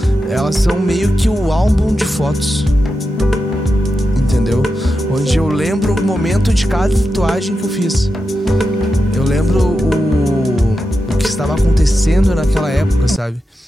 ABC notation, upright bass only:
X:1
M:4/4
L:1/16
Q:"Swing 16ths" 1/4=91
K:G
V:1 name="Upright bass" clef=bass
G,,, z2 G,,, z2 G,,,4 D,, D,,4 z | G,,, z2 G,,, z2 G,,,4 z G,,, z4 | G,,, z2 G,,, z2 G,,,4 z G,,, z4 | G,,, z2 G,,, z2 G,,,4 z G,,, z4 |
G,,, z2 G,,, z2 G,,,4 z G,,, z G,, B,,, z |]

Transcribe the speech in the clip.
Elas são meio que o álbum de fotos. Entendeu? Onde Sim. eu lembro o momento de cada tatuagem que eu fiz. Eu lembro Sim. o o que estava acontecendo naquela época, sabe?